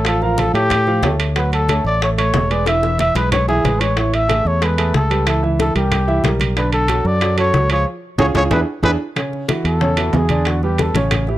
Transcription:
Already playing: fingered electric bass A1
0.05 grand piano F3 F4 F5, trumpet A4, high bongo, high conga, high timbale
0.22 grand piano F3 F4 F5, trumpet A#4, high conga
0.38 trumpet A4, high bongo, high conga, high timbale
0.54 fingered electric bass A2, grand piano A3 A4 C#5, trumpet G4, high bongo, high conga, high timbale
0.70 high bongo, high conga, low conga, high timbale
0.87 grand piano F3 F4 F5, high bongo, high conga
1.02 fingered electric bass D2, grand piano A3 A4 C#5, high bongo, low bongo, high conga, high timbale, low timbale
1.20 high bongo, high timbale
1.36 grand piano F#3 F#4 F#5, trumpet B4, high bongo, high conga, high timbale
1.52 trumpet A4, high bongo, high conga, high timbale
1.69 grand piano A3 A4 C#5, high bongo, high conga, high timbale
1.84 fingered electric bass A1, trumpet D5, high conga
2.02 grand piano A3 A4 C#5, trumpet C#5, high bongo, high conga, high timbale
2.18 grand piano A3 A4 C#5, trumpet C#5, high bongo, high conga, high timbale
2.34 fingered electric bass E1, high bongo, low bongo, high conga, low timbale
2.50 grand piano G#3 G#4 B4, trumpet D5, high bongo, high conga, high timbale
2.66 grand piano E3 E4 E5, trumpet E5, high bongo, high conga, high timbale
2.83 grand piano E3 E4 E5, high bongo, high conga
2.99 trumpet E5, high conga, high timbale
3.15 fingered electric bass B1, grand piano G#3 G#4 B4, trumpet B4, low bongo, high conga, high timbale
3.32 trumpet C#5, low bongo, high conga, low conga, high timbale
3.48 grand piano E3 E4 E5, trumpet G#4, low bongo, high conga
3.64 fingered electric bass A1, grand piano G#3 G#4 B4, low bongo, high conga, high timbale
3.80 trumpet C#5, low bongo, high timbale
3.96 grand piano E3 E4 E5, trumpet C#5, high bongo, high conga, high timbale
4.14 trumpet E5, high bongo, high conga, high timbale
4.28 grand piano A3 G#4 A4, high bongo, high conga, high timbale
4.45 fingered electric bass E2, trumpet C#5, high conga
4.61 grand piano G#3 G#4 A4, trumpet B4, high bongo, high conga, high timbale
4.78 grand piano A3 G#4 A4, high bongo, high conga, high timbale
4.94 fingered electric bass C#2, trumpet A4, high bongo, low bongo, high conga
5.10 grand piano G3 G4 B4, high bongo, high conga, high timbale
5.26 grand piano E3 E4 E5, trumpet A4, high bongo, high conga, high timbale
5.43 grand piano E3 E4 E5, high conga
5.60 trumpet A4, high bongo, high conga, high timbale
5.75 fingered electric bass C2, grand piano G3 G4 A#4, trumpet G4, high bongo, high conga, high timbale
5.92 high bongo, high conga, low conga, high timbale
6.08 grand piano E3 E4 E5, high bongo, high conga
6.24 fingered electric bass B1, grand piano G3 G4 A#4, high bongo, low bongo, high conga, high timbale
6.40 high bongo, high conga, high timbale
6.56 grand piano D3 D4 D5, trumpet B4, high bongo, high conga, high timbale
6.72 trumpet A4, high bongo, high conga, high timbale
6.88 grand piano F#3 F#4 A4, high bongo, high conga, high timbale
7.05 fingered electric bass F#2, trumpet D5, high conga
7.21 grand piano F#3 F#4 A4, high bongo, high conga, high timbale
7.37 grand piano F#3 F#4 A4, trumpet C#5, high bongo, high conga, high timbale
7.53 fingered electric bass C#2, high bongo, low bongo, high conga
7.70 grand piano F3 F4 G#4, trumpet C#5, high bongo, high conga, high timbale
8.18 fingered electric bass C#2, grand piano C#4 F4 G#4, trumpet C#5, high bongo, low conga, high timbale
8.34 fingered electric bass C#2, grand piano C#4 F4 G#4, trumpet C#5, high bongo, low conga, high timbale
8.50 fingered electric bass E2, grand piano D4 E4 G#4, trumpet B4, high bongo, low conga, high timbale
8.82 fingered electric bass E2, grand piano D4 E4 G#4, trumpet B4, high bongo, low conga, high timbale
9.16 grand piano C#3 C#4 C#5, high bongo, high conga, high timbale
9.33 high conga
9.48 grand piano E3 E4 F#4, high bongo, high conga, high timbale, low timbale
9.65 fingered electric bass E2, trumpet A4, high bongo, high timbale
9.81 grand piano C#3 C#4 C#5, high bongo, high conga
9.97 grand piano E3 E4 F#4, high bongo, high timbale
10.13 fingered electric bass E2, trumpet G#4, high bongo, low bongo, high conga, low timbale
10.29 grand piano D3 D4 D5, high bongo, high conga, high timbale
10.45 trumpet F#4, high bongo, high conga, high timbale
10.63 grand piano G3 G4 B4, trumpet G4, high conga
10.78 trumpet A4, high bongo, high conga, high timbale, low timbale
10.94 fingered electric bass A1, grand piano C#3 C#4 C#5, high bongo, high conga, high timbale
11.11 high bongo, high conga, low conga, high timbale
11.27 grand piano E3 E4 G4, high bongo, high conga

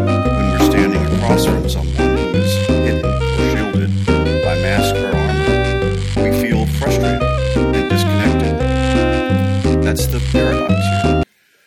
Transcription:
Already playing: fingered electric bass G2, upright piano B3 D4 F4
0.07 clarinet C4, alto saxophone D#5, short guiro
0.25 fingered electric bass C2, cowbell, high conga, long guiro
0.59 upright piano C4 D#4 G4, cowbell, high timbale, short guiro
0.77 low conga, high timbale, short guiro
0.95 fingered electric bass D#2, cowbell, low timbale, long guiro
1.12 fingered electric bass G1, low conga, low timbale
1.29 fingered electric bass A#1, upright piano C4 D#4 A#4, cowbell, low conga, low timbale, short guiro
1.47 fingered electric bass C2, low conga, low timbale, short guiro
1.64 fingered electric bass C2, cowbell, high conga, low conga, long guiro
1.98 upright piano C4 D#4 G4, alto saxophone G4, cowbell, high conga, short guiro
2.16 alto saxophone A#4, short guiro
2.34 fingered electric bass G2, alto saxophone C5, cowbell, high conga, low conga, long guiro
2.68 fingered electric bass D#2, upright piano C4 D#4 G4, cowbell, high conga, low timbale, short guiro
2.86 short guiro
3.03 fingered electric bass C2, alto saxophone D#5, cowbell, high conga, long guiro
3.21 alto saxophone A#4
3.38 upright piano C4 D#4 G4, alto saxophone A#4, cowbell, high conga, short guiro
3.55 alto saxophone G4, short guiro
3.73 fingered electric bass G2, cowbell, high conga, low conga, long guiro
4.07 fingered electric bass D#2, upright piano C4 D#4 G4, alto saxophone A#4, cowbell, high conga, low conga, low timbale, short guiro
4.26 alto saxophone C5, short guiro
4.43 fingered electric bass G1, cowbell, high conga, long guiro
4.77 upright piano B3 D4 G4, alto saxophone F5, cowbell, high conga, short guiro
4.95 alto saxophone B4, short guiro
5.12 fingered electric bass D2, alto saxophone G4, cowbell, high conga, low conga, long guiro
5.29 alto saxophone G4
5.47 fingered electric bass B1, upright piano B3 D4 G4, cowbell, high conga, low timbale, short guiro
5.64 short guiro
5.82 fingered electric bass G1, cowbell, high conga, low conga, long guiro
6.16 upright piano B3 D4 G4, cowbell, high conga, short guiro
6.34 short guiro
6.51 fingered electric bass D2, cowbell, high conga, low conga, long guiro
6.86 fingered electric bass B1, upright piano B3 D4 G4, cowbell, high conga, low timbale, short guiro
7.03 alto saxophone F5, short guiro
7.20 fingered electric bass C2, alto saxophone D#5, cowbell, high conga, long guiro
7.38 alto saxophone C5
7.55 upright piano C4 D#4 G4, alto saxophone A#4, cowbell, high conga, short guiro
7.73 alto saxophone G4, short guiro
7.90 fingered electric bass G2, alto saxophone F4, cowbell, high conga, low conga, long guiro
8.08 alto saxophone D#4
8.25 fingered electric bass D#2, upright piano C4 D#4 G4, alto saxophone C4, cowbell, high conga, low timbale, short guiro
8.43 alto saxophone A#3, short guiro
8.60 fingered electric bass C2, alto saxophone C4, cowbell, high conga, long guiro
8.95 upright piano C4 D#4 F4, cowbell, high conga, short guiro
9.12 short guiro
9.29 fingered electric bass G2, cowbell, high conga, low conga, long guiro
9.64 fingered electric bass D#2, upright piano C4 D#4 G4, cowbell, high conga, short guiro
9.82 short guiro
9.99 fingered electric bass C2, cowbell, high conga, long guiro
10.34 upright piano C4 D#4 G4, alto saxophone C5, cowbell, high conga, short guiro
10.52 alto saxophone D#5, short guiro
10.69 fingered electric bass G2, alto saxophone F5, cowbell, high conga, low conga, long guiro
11.04 fingered electric bass D#2, upright piano C4 D#4 G4, cowbell, high conga, low timbale, short guiro

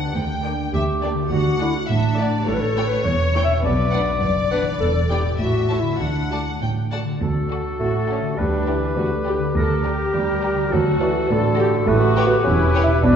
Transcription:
Already playing: harp D3 B4, clarinet D4, violin section F#5
0.02 harp D4
0.06 harp G4
0.11 harp A#4
0.16 double bass section D2, cello section D2, violin section G5
0.44 viola section A#3 D4, violin section D5 G5
0.73 double bass section D2, cello section D2, clarinet G4, violin section E5
1.02 viola section A#3 D4, violin section D5 G5
1.14 harp D3
1.18 harp D4
1.23 harp F#4
1.27 harp A4, violin section F#5
1.31 double bass section D2, cello section D2, clarinet F#4
1.60 viola section A3 D4, clarinet E4, violin section D5 F#5
1.89 double bass section A1, cello section A2, clarinet D4, violin section E5
2.18 viola section A3 D4, violin section D5 F#5
2.29 harp A2
2.34 harp C#4
2.38 harp G4
2.43 harp B4, violin section C#5
2.47 double bass section A1, cello section A2, clarinet A4
2.54 clarinet B4
2.60 clarinet A4
2.76 viola section B3 E4, violin section C#5 G5
2.86 clarinet B4
3.04 double bass section E1, cello section E2, clarinet C#5
3.34 viola section B3 E4, violin section C#5 G5
3.44 harp B2, clarinet E5
3.50 harp D4
3.55 harp F#4
3.59 harp B4, violin section B4
3.63 double bass section B1, cello section B2, clarinet D5
3.92 viola section B3 D4, violin section D5 F#5
4.21 double bass section F#1, cello section F#2, violin section D5
4.51 viola section B3 D4, clarinet B4, violin section D5 F#5
4.62 harp E3
4.66 harp D4
4.71 harp E4
4.75 harp B4
4.80 double bass section E1, cello section E2, clarinet A4
5.09 viola section B3 E4, clarinet G4, violin section D5 G5
5.21 harp A2
5.25 harp C#4
5.30 harp E4
5.34 harp A4
5.38 double bass section A1, cello section A2, clarinet F#4, violin section E5
5.69 viola section A3 E4, violin section C#5 A5
5.80 harp D3, clarinet E4
5.86 harp D4
5.90 harp F#4
5.95 harp A4
6.00 double bass section D2, cello section D3, clarinet D4, violin section F#5
6.30 viola section A3 F#4, violin section D5 A5
6.61 double bass section A1, cello section A2, violin section G5
6.91 viola section A3 F#4, violin section D5 F#5 A5
7.03 harp D3
7.08 harp D4
7.13 harp F#4
7.17 harp A4
7.21 double bass section D2, cello section D2, clarinet F#4, oboe A4
7.50 violin section F#4 A4 D5
7.80 double bass section A1, cello section A2, bassoon A3, viola section F#4
8.09 viola section C#4, violin section F#4 A4 D5
8.20 harp D3
8.25 harp D4
8.29 harp G4
8.34 harp B4
8.38 double bass section D2, cello section D2, bassoon G3, viola section D4, clarinet G4, oboe B4
8.68 bassoon E3, violin section G4 B4 D5
8.97 cello section D2, double bass section D2, bassoon D3, viola section F#4
9.27 violin section G4 B4 D5, viola section G4
9.38 harp D3
9.42 harp D4
9.47 harp G4
9.51 harp A#4
9.56 double bass section D2, cello section D2, viola section A4, oboe A#4
9.85 violin section G4 A#4 D5, viola section G4
10.14 double bass section D2, cello section D2, bassoon G3
10.43 violin section G4 A#4 D5
10.54 harp D3
10.59 harp D4
10.63 harp F#4
10.68 harp A4
10.72 double bass section D2, cello section D2, bassoon F#3, viola section F#4, clarinet F#4, oboe A4
11.01 bassoon E3, violin section F#4 A4 D5
11.30 double bass section A1, cello section A2, bassoon D3, viola section A4
11.58 violin section F#4 A4 D5, viola section G4
11.70 harp A2
11.74 harp C#4
11.79 harp G4
11.83 viola section F#4, harp B4
11.87 double bass section A1, cello section A2, bassoon A3, clarinet G4, oboe B4
12.16 violin section G4 B4 C#5
12.27 bassoon B3
12.44 double bass section E1, cello section E2, bassoon C#4, viola section E4
12.74 violin section G4 B4 C#5
12.84 harp B2, bassoon E4
12.90 harp D4
12.95 harp F#4
12.99 bassoon D4, viola section D4, harp B4
13.03 double bass section B1, cello section B2, clarinet F#4

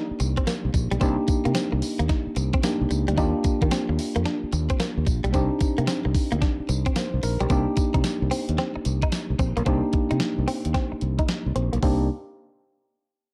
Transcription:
Already playing: tine electric piano A#3 D4 D#4 G4
0.11 muted fingered electric bass stroke
0.20 fingered electric bass C2, muted clean electric guitar stroke, closed hi-hat, tambourine
0.37 clean electric guitar C4, kick, closed hi-hat
0.47 clean electric guitar A#3, snare, closed hi-hat, tambourine
0.65 fingered electric bass C2
0.74 fingered electric bass A#1, muted clean electric guitar stroke, kick, closed hi-hat, tambourine
0.91 fingered electric bass B1, clean electric guitar G3, closed hi-hat
1.00 fingered electric bass C2, tine electric piano A#3 D4 D#4 G4, clean electric guitar C4, kick, closed hi-hat, tambourine
1.28 muted clean electric guitar stroke, muted fingered electric bass stroke, kick, closed hi-hat, tambourine
1.45 fingered electric bass C3, clean electric guitar A#3, closed hi-hat
1.55 clean electric guitar C4, snare, closed hi-hat, tambourine
1.72 fingered electric bass C2, muted clean electric guitar stroke
1.82 open hi-hat, tambourine
1.99 fingered electric bass D#2, clean electric guitar A#3, closed hi-hat
2.09 clean electric guitar D#4, kick, snare, closed hi-hat
2.27 muted fingered electric bass stroke
2.36 fingered electric bass C2, muted clean electric guitar stroke, closed hi-hat, tambourine
2.53 clean electric guitar C4, kick, closed hi-hat
2.63 tine electric piano A#3 D4 D#4 G4, clean electric guitar A#3, snare, closed hi-hat, tambourine
2.81 fingered electric bass C2
2.91 fingered electric bass C#2, muted clean electric guitar stroke, closed hi-hat, tambourine
3.08 fingered electric bass D2, clean electric guitar G3, closed hi-hat
3.17 fingered electric bass D#2, tine electric piano A#3 D4 F4 G4, clean electric guitar D#4, kick, closed hi-hat, tambourine
3.44 muted clean electric guitar stroke, muted fingered electric bass stroke, kick, closed hi-hat, tambourine
3.62 fingered electric bass D#3, clean electric guitar A#3, kick, closed hi-hat
3.71 clean electric guitar C4, snare, closed hi-hat, tambourine
3.89 fingered electric bass D#2, muted clean electric guitar stroke
3.99 open hi-hat, tambourine
4.16 fingered electric bass F2, clean electric guitar A#3, closed hi-hat
4.25 clean electric guitar D4, snare, closed hi-hat
4.44 muted fingered electric bass stroke
4.52 fingered electric bass D#2, muted clean electric guitar stroke, closed hi-hat, tambourine
4.70 clean electric guitar C4, kick, closed hi-hat
4.80 clean electric guitar A#3, snare, closed hi-hat, tambourine
4.97 fingered electric bass D#2
5.07 fingered electric bass A#1, muted clean electric guitar stroke, kick, closed hi-hat, tambourine
5.24 fingered electric bass B1, clean electric guitar G3, closed hi-hat
5.33 fingered electric bass C2, tine electric piano C4 D4 D#4 G4, clean electric guitar C4, kick, closed hi-hat, tambourine
5.61 muted clean electric guitar stroke, muted fingered electric bass stroke, kick, closed hi-hat, tambourine
5.78 fingered electric bass C3, clean electric guitar A#3, closed hi-hat
5.87 clean electric guitar C4, snare, closed hi-hat, tambourine
6.05 fingered electric bass C2, muted clean electric guitar stroke
6.15 kick, open hi-hat, tambourine
6.32 fingered electric bass D2, clean electric guitar A#3, closed hi-hat
6.42 clean electric guitar D4, kick, snare, closed hi-hat
6.60 muted fingered electric bass stroke
6.69 fingered electric bass C2, muted clean electric guitar stroke, closed hi-hat, tambourine
6.86 clean electric guitar C4, kick, closed hi-hat
6.96 clean electric guitar A#3, tine electric piano C5, snare, closed hi-hat, tambourine
7.14 fingered electric bass C2
7.23 fingered electric bass A#1, tine electric piano A#4, muted clean electric guitar stroke, open hi-hat, tambourine
7.40 fingered electric bass B1, clean electric guitar G3, tine electric piano G4, closed hi-hat
7.50 fingered electric bass C2, tine electric piano A#3 D4 D#4 G4, clean electric guitar C4, kick, closed hi-hat, tambourine
7.77 muted clean electric guitar stroke, muted fingered electric bass stroke, kick, closed hi-hat, tambourine
7.94 fingered electric bass C3, clean electric guitar D#4, kick, closed hi-hat
8.04 snare, closed hi-hat, tambourine
8.22 fingered electric bass C2
8.31 clean electric guitar C4, open hi-hat, tambourine
8.49 fingered electric bass D#2, closed hi-hat
8.58 clean electric guitar C4, snare, closed hi-hat
8.76 muted clean electric guitar stroke, muted fingered electric bass stroke
8.85 fingered electric bass C2, closed hi-hat, tambourine
9.02 clean electric guitar D#4, kick, closed hi-hat
9.12 muted clean electric guitar stroke, snare, closed hi-hat, tambourine
9.30 fingered electric bass C2
9.39 fingered electric bass A#1, clean electric guitar C4, kick, closed hi-hat, tambourine
9.57 fingered electric bass B1, clean electric guitar A#3, closed hi-hat
9.66 fingered electric bass C2, tine electric piano A#3 D4 D#4 G4, clean electric guitar C4, kick, closed hi-hat
9.93 muted clean electric guitar stroke, muted fingered electric bass stroke, kick, closed hi-hat
10.11 fingered electric bass C3, clean electric guitar D#4, closed hi-hat
10.20 snare, closed hi-hat
10.38 fingered electric bass C2
10.48 clean electric guitar C4, open hi-hat
10.65 fingered electric bass D#2, closed hi-hat
10.74 clean electric guitar C4, kick, snare, closed hi-hat
10.92 muted clean electric guitar stroke, muted fingered electric bass stroke
11.01 fingered electric bass C2, closed hi-hat
11.19 clean electric guitar D#4, kick, closed hi-hat
11.28 muted clean electric guitar stroke, snare, closed hi-hat
11.46 fingered electric bass C2
11.56 fingered electric bass A#1, clean electric guitar C4, closed hi-hat
11.73 fingered electric bass B1, clean electric guitar A#3, closed hi-hat
11.83 fingered electric bass C2, tine electric piano A#3 D4 D#4 G4, clean electric guitar C4, kick, open hi-hat

